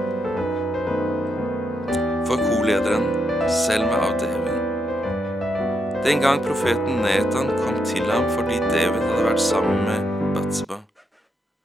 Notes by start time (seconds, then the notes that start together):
Already playing: G2 F#3 G3 B3 B4 C5 D5 E5
0.25 A4
0.35 F#2 D#4 B4
0.74 C5
0.86 D#3 A3 B3 D#4 B4
1.37 D#3 A3 B3
1.88 E2 G4 D5
2.38 E3 G3 D4 D5
2.77 C5
2.89 E3 G3 D4 B4
3.29 D5
3.41 E2 B4 E5
3.80 D5
3.94 E3 G3 C4 C5
4.34 B4
4.46 D5
4.51 E3 B3 C4
4.88 C5
5.03 G2 B4 D5
5.41 E5
5.55 G3 D5
5.60 B3 F#4
5.94 C5
6.07 B4
6.12 G3 B3 F#4
6.46 A4
6.60 F#2 D#4 B4
6.97 C5
7.11 A3 B3 B4
7.15 D#4
7.48 A4
7.62 A3 B3 D#4 B4
7.99 C5
8.11 G4 D5
8.16 E2
8.47 B4
8.62 G3 D4 D5
8.66 E4
9.01 C5
9.13 B4
9.17 G3 D4 E4
9.50 A4
9.64 B3 G4
9.68 G2
10.20 D3 G3 B3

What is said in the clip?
For korlederen Selme av David. Den gang profeten Netan kom til ham fordi David hadde vært sammen med Batseba.